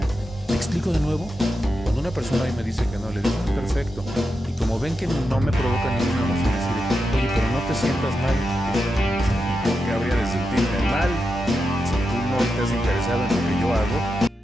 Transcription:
0.02 G1, kick, open hi-hat
0.48 F1, snare, open hi-hat
0.94 G1, kick, open hi-hat
1.39 A#1, snare, open hi-hat
1.63 G2, kick
1.86 G1, kick, open hi-hat
2.21 snare
2.32 F1, snare, open hi-hat
2.78 G1, kick, open hi-hat
3.24 A#1, snare, open hi-hat
3.47 G2, kick
3.70 G1, kick, open hi-hat
4.05 snare
4.14 F1, snare, open hi-hat
4.61 G1, kick, open hi-hat
5.06 A#1, snare
5.30 mid tom
5.42 floor tom
5.53 G1 G2 G3 D4 B4, kick, open hi-hat
5.99 F1 F2, snare, open hi-hat
6.44 G1 G2, kick, open hi-hat
6.90 A#1 A#2, snare, open hi-hat
7.13 G2 G3, kick
7.36 G1 G2, kick, open hi-hat
7.71 snare
7.82 F1 F2, snare, open hi-hat
8.28 G1 G2, kick, open hi-hat
8.74 A#1 A#2, snare, open hi-hat
8.96 G2 G3, kick
9.17 G1 G2 G3 D4 B4, kick, open hi-hat
9.63 F1 F2, snare, open hi-hat
10.10 G1 G2, kick, open hi-hat
10.56 A#1 A#2, snare, open hi-hat
10.79 G2 G3, kick
11.01 G1 G2, kick, open hi-hat
11.47 F1 F2, snare, open hi-hat
11.92 G1 G2, kick, open hi-hat
12.37 A#1 A#2, snare, open hi-hat
12.80 G2 G3 B3 D4
12.84 G1, kick, open hi-hat
13.29 F1 F2, snare, open hi-hat
13.75 G1 G2, kick, open hi-hat
13.88 snare
14.21 A#1 A#2, snare, open hi-hat

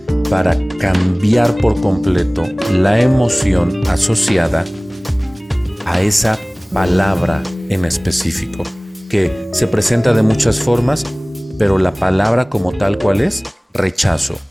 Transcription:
Already playing: G4
0.08 E3 A3 D4 A4, kick, shaker
0.37 shaker
0.49 kick, closed hi-hat, shaker
0.78 shaker
0.93 snare, shaker
1.20 shaker
1.33 D4 B4, closed hi-hat, shaker
1.60 kick
1.76 E3 A3 D4, shaker
2.03 shaker
2.18 kick, closed hi-hat, shaker
2.44 shaker
2.58 E4 C#5, snare, shaker
2.86 shaker
3.00 G4 D5, closed hi-hat, shaker
3.42 A2 G3 D4, kick, shaker
3.70 shaker
3.83 kick, closed hi-hat, shaker
4.12 shaker
4.26 snare, shaker
4.53 shaker
4.66 closed hi-hat, shaker
4.95 shaker
5.09 kick, shaker
5.36 shaker
5.51 kick, closed hi-hat, shaker
5.76 shaker
5.91 snare, shaker
6.19 shaker
6.33 closed hi-hat, shaker
6.61 shaker
6.72 F#3 E4
6.77 G#4 B4
9.26 E4 C#5
9.53 F#4 D#5
9.95 G#4 E5
10.05 D3 C4
10.10 E4 G4
12.59 C4 A4
12.86 E4 C5
13.01 F#4 D5

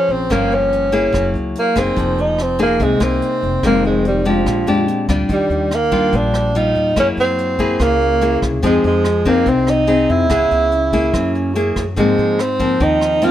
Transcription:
Already playing: F3 C#4 G#4 C5
0.09 A#1 C4, closed hi-hat
0.30 G1 G2 F3 A#3 C#4, kick, cross-stick, closed hi-hat
0.51 C#4, closed hi-hat
0.72 closed hi-hat
0.92 A#3 E4 G#4, closed hi-hat
1.12 F#1 F#3, kick, cross-stick, closed hi-hat
1.34 C#2, closed hi-hat
1.55 A#3, closed hi-hat
1.76 F#1 A#3 C4 D#4 G#4, kick, cross-stick, closed hi-hat
1.96 F1 F3, kick, closed hi-hat
2.18 D#4, closed hi-hat
2.38 C4, cross-stick, closed hi-hat
2.59 A#3 D#4 G#4, closed hi-hat
2.80 C2 C3 G#3, kick, closed hi-hat
3.00 C2 A#3 C4 D#4 G#4, cross-stick, closed hi-hat
3.22 closed hi-hat
3.43 F1, closed hi-hat
3.63 F1 F2 D#3 G#3 A#3 C4, kick, cross-stick, closed hi-hat
3.84 G#3, closed hi-hat
4.05 G3, closed hi-hat
4.25 F3 G#3 D4 G4, closed hi-hat
4.46 A#1 A#2, kick, cross-stick, closed hi-hat
4.67 F2 G#3 D4 F4 G4, closed hi-hat
4.87 C4, closed hi-hat
5.09 D2 G3 D4 F4, kick, cross-stick, closed hi-hat
5.29 D#2 D#3 G3, kick, closed hi-hat
5.50 D#2, closed hi-hat
5.71 A#3, cross-stick, closed hi-hat
5.92 G3 D4 F4, kick, closed hi-hat
6.13 A#1 A#2 D4, kick, closed hi-hat
6.34 cross-stick, closed hi-hat
6.55 G3 D#4 F4, closed hi-hat
6.75 D#2, closed hi-hat
6.96 F#2 F#3 A#3 C#4 E4 G#4, kick, cross-stick, closed hi-hat
7.17 F#2 C4, closed hi-hat
7.38 closed hi-hat
7.59 A#3 E4 G#4, kick, closed hi-hat
7.79 C#2 C#3 A#3, kick, cross-stick, closed hi-hat
8.01 closed hi-hat
8.21 A#3 E4 G#4, closed hi-hat
8.42 C2, kick, cross-stick, closed hi-hat
8.63 F2 F3 G#3 C4 D#4 G#4, kick, closed hi-hat
8.84 F2 G#3, closed hi-hat
9.05 cross-stick, closed hi-hat
9.25 A#3 C4 D#4 G#4, kick, closed hi-hat
9.46 C2 C3 C4, kick, closed hi-hat
9.67 D#4, cross-stick, closed hi-hat
9.87 C4 D#4 G#4, closed hi-hat
10.09 F2 E4, closed hi-hat
10.30 C#2 C#3 B3 E4 G#4, kick, cross-stick, closed hi-hat
10.50 C#2 B3, closed hi-hat
10.72 C#4, closed hi-hat
10.93 A#3 E4 G#4, kick, closed hi-hat
11.13 F#2 F#3 C#4, kick, cross-stick, closed hi-hat
11.35 closed hi-hat
11.54 A#3 E4 G#4, closed hi-hat
11.76 F#2, kick, cross-stick, closed hi-hat
11.96 G#2 F3 G#3 A#3 C4, kick, closed hi-hat
12.18 G#2, closed hi-hat
12.39 C4, cross-stick, closed hi-hat
12.60 F3 A#3 C4, kick, closed hi-hat
12.80 D#2 D#3 D#4, kick, closed hi-hat
13.01 cross-stick, closed hi-hat
13.22 F3 A#3 C4 F4, closed hi-hat

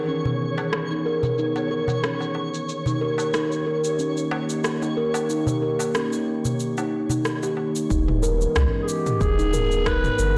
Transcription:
Already playing: D#3 E3 B3 G#4 C#5
0.07 C#4, cabasa
0.25 darbuka dum, cabasa
0.58 darbuka ka, darbuka tek, cabasa
0.73 cross-stick, cabasa
0.91 D#4, cabasa
1.06 A#4
1.23 darbuka dum, cabasa
1.38 D#4, cabasa
1.56 darbuka tek, cabasa
1.71 A#4
1.88 darbuka ka, darbuka dum, cabasa
2.04 C#4, cross-stick, cabasa
2.20 darbuka ka, cabasa
2.35 darbuka ka
2.54 cabasa
2.68 D#3 A#3 D#4 G4, cabasa
2.86 D#4, darbuka dum, cabasa
3.01 A#4
3.18 darbuka ka, darbuka tek, cabasa
3.34 D#4, cross-stick, cabasa
3.52 cabasa
3.66 A#4
3.84 cabasa
3.99 C#4, cabasa
4.17 cabasa
4.31 darbuka ka, darbuka tek
4.50 cabasa
4.64 cross-stick, darbuka ka, cabasa
4.82 D#4, darbuka ka, cabasa
4.97 A#4
5.14 darbuka tek, cabasa
5.29 D#4, cabasa
5.47 darbuka dum, cabasa
5.62 A#4
5.79 darbuka ka, darbuka tek, cabasa
5.95 C#4, cross-stick, cabasa
6.13 cabasa
6.45 darbuka dum, cabasa
6.60 cabasa
6.78 D#4, darbuka tek, cabasa
7.09 D#4, darbuka ka, darbuka dum, cabasa
7.25 cross-stick, cabasa
7.43 G4, darbuka ka, cabasa
7.57 darbuka ka
7.76 cabasa
7.90 D#1 E3 G#3 B3 D#4, kick, cabasa
8.08 mid tom
8.23 A#4, cabasa
8.41 cabasa
8.56 C#2 C#4, kick, cross-stick, mid tom, cabasa
8.82 G#4
8.88 G4, cabasa
9.06 mid tom, cabasa
9.21 D#1 G#4, kick, cabasa
9.39 D#4, cabasa
9.54 A#4, mid tom, cabasa
9.71 cabasa
9.86 D#4 B4, kick, cross-stick, cabasa
10.04 mid tom, cabasa
10.19 G1 A#4, cabasa

